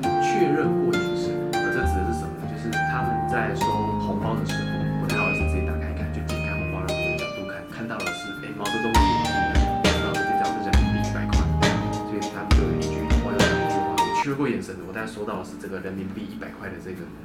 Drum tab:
CC |------|------|------|------|
HH |------|------|------|------|
SD |------|------|------|------|
BD |------|------|------|------|

CC |------|x-----|------|------|
HH |------|-xxxxx|xxxxxx|xxxxxx|
SD |------|---o--|---o--|---o--|
BD |------|o-o---|o-o---|o-o---|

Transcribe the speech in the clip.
确认过眼神。呃，这指的是什么呢？就是他们在收红包的时候，不太好意思直接打开看，就剪开红包的某个角度看，看到了是哎毛泽东的眼睛呢，啊知道说这张是人民币一百块，所以他们就有一句网友讲了一句话说，我确认过眼神的，我大概收到的是这个人民币一百块的这个